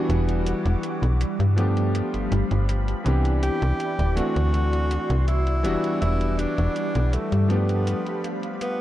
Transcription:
Already playing: E3 G3 B3 D4 F#4 F#5 D6
0.09 E1, closed hi-hat
0.29 closed hi-hat
0.46 closed hi-hat
0.65 E1, closed hi-hat
0.83 closed hi-hat
1.02 B1, closed hi-hat
1.21 closed hi-hat
1.40 G2, closed hi-hat
1.56 F3 A3 B3 D4 G4 F5 B5, closed hi-hat
1.77 closed hi-hat
1.95 closed hi-hat
2.14 G1, closed hi-hat
2.32 G1, closed hi-hat
2.51 G1, closed hi-hat
2.69 closed hi-hat
2.88 closed hi-hat
3.04 C2 E3 B3 C4 D4 E4 G4 D5, closed hi-hat
3.25 closed hi-hat
3.43 G4, closed hi-hat
3.62 C2, closed hi-hat
3.80 closed hi-hat
3.99 D1, closed hi-hat
4.15 E3 A3 C4 D4 F#4 C6, closed hi-hat
4.36 D2, closed hi-hat
4.54 closed hi-hat
4.73 closed hi-hat
4.91 closed hi-hat
5.10 C2, closed hi-hat
5.28 E4, closed hi-hat
5.47 closed hi-hat
5.63 E1 E3 G3 B3 D4 F#4 F#5 D6, closed hi-hat
5.84 closed hi-hat
6.01 E1 E4, closed hi-hat
6.21 closed hi-hat
6.39 D4, closed hi-hat
6.58 E1, closed hi-hat
6.76 closed hi-hat
6.95 B1, closed hi-hat
7.13 A3, closed hi-hat
7.32 G2, closed hi-hat
7.48 F3 A3 B3 D4 G4 F5 B5, closed hi-hat
7.69 closed hi-hat
7.87 closed hi-hat
8.06 closed hi-hat
8.24 closed hi-hat
8.43 closed hi-hat
8.61 B3, closed hi-hat

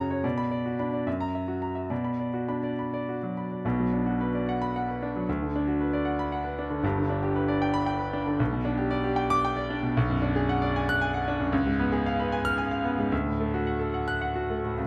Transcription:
Already playing: F#2 C#3 C#4 F#4 C#5 A#5
0.11 C#5
0.24 B2 D5
0.38 B5
0.51 D5
0.66 F#4
0.79 D4 B5
0.93 D5
1.07 F#2 E5
1.21 A#5
1.35 E5
1.48 F#4
1.62 A#5
1.75 E5
1.90 B2 D5
2.04 B5
2.20 D5
2.34 F#4
2.48 D4 B5
2.63 D5
2.79 B5
2.94 D5
3.09 F#4
3.23 F#3
3.37 B5
3.51 D5
3.65 B1 B2
3.79 F#3
3.93 D4
4.06 F#4
4.21 B4
4.35 D5
4.49 F#5
4.62 B5
4.76 F#5
4.88 B4
5.03 D4
5.16 F#3
5.29 D2
5.42 D3
5.56 D4
5.68 F#4
5.81 B4
5.93 D5
6.05 F#5
6.19 B5
6.32 F#5
6.44 B4
6.59 D4
6.70 D3
6.83 G1 G2
6.98 D3
7.10 D4
7.23 G4
7.36 B4
7.48 D5
7.62 G5
7.74 B5
7.86 G5
7.99 B4
8.13 D4
8.27 D3
8.40 B1
8.53 B2
8.65 D4
8.78 G4
8.91 D5
9.04 G4
9.16 G5
9.30 D6
9.45 G5
9.57 D5
9.70 D4
9.83 B2
9.97 B1
10.10 F#2
10.22 D4
10.36 G#4
10.49 F#5
10.62 D5
10.76 G#5
10.89 F#6
11.01 G#5
11.14 F#5
11.28 D4
11.40 F#2
11.52 C#2
11.66 G#2
11.79 B3
11.92 G#4
12.06 F5
12.20 B4
12.32 G#5
12.45 F6
12.58 G#5
12.71 F5
12.84 B3
12.98 G#2
13.12 D2
13.26 A2
13.40 A3
13.54 F#4
13.67 F#5
13.79 A4
13.94 F#5
14.08 F#6
14.21 F#5
14.36 F#4
14.50 A3
14.64 A2
14.78 C#2

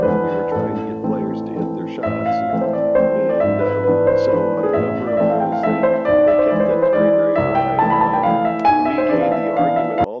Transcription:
0.03 E2 E3 G#3 D4 B4
0.52 A1 A4
1.03 E3 A3 C4
1.56 E3 A3 C4
2.03 A1 E5
2.26 F5
2.50 E3 A3 C4 E5
2.61 C5
2.73 D5
2.95 E3 A3 C4 C5
3.29 D5
3.40 G#1 E5
3.60 B4
3.84 E3 B3 D4 B4
4.07 C5
4.29 E3 B3 D4 B4
4.63 G#4
4.73 A1 E5
5.06 D5
5.17 E3 A3 C4 E5
5.30 F5
5.40 G5
5.52 F5
5.63 E3 A3 C4 E5
5.83 C5
5.93 E5
6.05 B1 D5
6.28 E5
6.38 C5
6.49 E3 G#3 E4 D5
6.60 C5
6.70 B4
6.82 C5
6.93 E3 G#3 E4 D5
7.35 C2 E5
7.55 G5
7.79 E3 A3 E4 A5
7.90 B5
8.01 A5
8.13 G5
8.23 E3 A3 E4 F5
8.45 E5
8.65 B1 G#5
8.85 E5
8.98 C5
9.09 E3 B3 D4 D5
9.21 F5
9.32 E5
9.57 E3 B3 D4 F5
9.76 E5
9.98 C2 E3 A3 F5

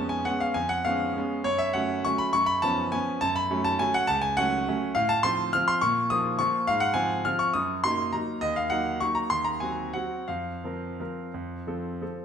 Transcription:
Already playing: F2 G#3 B3 C#4 A5
0.09 G#5
0.25 G#3 B3 C#4 F#5
0.40 F5
0.54 F2 G#5
0.69 F#5
0.85 G#3 B3 C#4 F5
1.17 G#3 B3 C#4
1.44 F#2 C#5
1.58 E5
1.73 F#3 A3 C#4 F#5
2.05 F#3 A3 C#4 C#6
2.18 B5
2.33 F#2 C#6
2.46 B5
2.62 F3 B3 C#4 A5
2.92 F3 B3 C#4 G#5
3.21 F#2 A5
3.36 B5
3.51 F#3 A3 C#4
3.64 A5
3.79 F#3 A3 C#4 G#5
3.94 F#5
4.07 C#2 A5
4.21 G#5
4.37 F#3 A3 C#4 F#5
4.68 F#3 A3 C#4
4.95 A2 F5
5.09 A5
5.23 F3 C4 F4 C6
5.53 F3 C4 F4 F6
5.68 C6
5.81 A#2 C#6
6.10 F3 A#3 F4 D#6
6.39 F3 A#3 F4 C#6
6.67 G#2 F5
6.80 F#5
6.94 F3 C4 F4 G#5
7.25 F3 C4 F4 F6
7.39 C#6
7.54 F#2 D#6
7.84 F#3 A#3 D#4 C6
8.13 F#3 A#3 D#4 A#5
8.41 D#2 D#5
8.56 F5
8.70 F#3 A#3 D#4 F#5
9.01 F#3 A#3 D#4 C#6
9.15 A#5
9.30 D#2 C6
9.45 A#5
9.60 F#3 C4 F#4 G#5
9.93 F#3 C4 F#4 F#5
10.28 F2 F5
10.64 F3 C4 A#4
11.00 F3 C4 A#4
11.34 F2
11.67 F3 C4 A4
12.02 F3 C4 A4

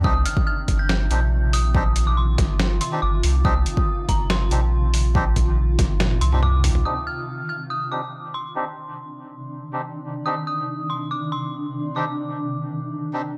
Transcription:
Already playing: C3 D#3
0.04 C2 C4 D4 D#4 F4 G4 D#6, kick
0.26 F6, closed hi-hat
0.37 kick
0.47 F6
0.68 G1, kick, closed hi-hat
0.79 G6
0.89 snare, closed hi-hat
1.11 A#1 C4 D4 D#4 G4, closed hi-hat
1.53 D#6, open hi-hat
1.74 C4 D4 D#4 G4, kick
1.96 closed hi-hat
2.07 D6
2.17 C6
2.38 G1, kick, snare, closed hi-hat
2.60 snare, closed hi-hat
2.81 C6, closed hi-hat
2.92 C4 D4 D#4 G4
3.02 G1 D6
3.23 C2, open hi-hat
3.45 C2 C4 D4 D#4 G4 D#6, kick
3.66 closed hi-hat
3.77 kick
4.09 G1 A#5, kick, closed hi-hat
4.30 C6, snare, closed hi-hat
4.51 A#1 C4 D4 D#4 G4, closed hi-hat
4.94 open hi-hat
5.15 C4 D4 D#4 G4, kick
5.36 kick, closed hi-hat
5.79 G1, kick, snare, closed hi-hat
6.00 snare, closed hi-hat, high tom
6.11 high tom
6.21 C2 C6, closed hi-hat
6.32 C4 D4 D#4 G4, mid tom
6.43 D6, mid tom
6.64 A#1, mid tom, open hi-hat
6.75 mid tom
6.85 C3 D#3 C4 D4 D#4 G4 D#6
7.07 F6
7.49 F6
7.70 D#6
7.92 C4 D4 D#4 G4 D6
8.34 C6
8.55 C4 D4 D#4 G4
9.73 C4 D4 D#4 G4
10.26 C4 D4 D#4 G4 D#6
10.47 D#6
10.90 C6
11.11 D6
11.32 C6
11.96 C4 D4 D#4 G4 D6
13.13 C4 D4 D#4 G4

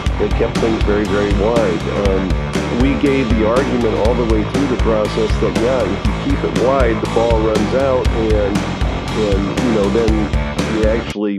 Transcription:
0.06 F1, kick, crash
0.31 F1, kick, crash
0.55 F1, snare, crash
0.81 F1, kick, crash
1.05 F1, crash
1.30 A1, kick, crash
1.56 D2, snare, crash
1.80 C2, crash
1.94 snare
2.05 D2, kick, crash
2.30 D2, kick, crash
2.54 D2, snare, crash
2.80 D2, kick, crash
3.05 D2, crash
3.30 F#2, kick, crash
3.55 B1, snare, crash
3.80 G#1, crash
3.95 snare
4.05 A1, kick, crash
4.29 A1, kick, crash
4.54 A1, snare, crash
4.79 A1, kick, crash
5.05 A1, crash
5.30 C#2, kick, crash
5.55 F#1, snare, crash
5.79 E1, crash
6.05 A1, kick, crash
6.30 A1, kick, crash
6.53 A1, snare, crash
6.80 A1, kick, crash
7.04 A1, crash
7.31 C#2, kick, crash
7.55 F#1, snare, crash
7.80 E1, crash
8.04 F1, kick, crash
8.30 F1, kick, crash
8.55 F1, snare, crash
8.81 F1, kick, crash
9.06 F1, crash
9.32 A1, kick, crash
9.57 D2, snare, crash
9.81 C2, crash
9.97 snare
10.08 D2, kick, crash
10.33 D2, kick, crash
10.57 D2, snare, crash
10.83 D2, kick, crash
11.07 D2

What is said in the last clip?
they kept things very very wide. Um, we gave the argument all the way through the process that yeah, if you keep it wide, the ball runs out and and you know then you're actually